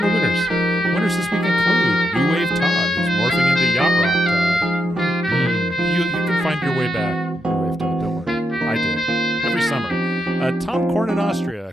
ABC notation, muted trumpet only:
X:1
M:7/8
L:1/16
Q:1/4=127
K:Fm
V:1 name="Muted trumpet"
c4 G4 A4 B2- | B4 A2 c2 d4 c2 | f2 c2 e2 g2 f4 z2 | F2 G2 c2 c4- c B A2 |
_G6 z8 | F2 G2 c2 c4- c B A2 | G6 z8 |]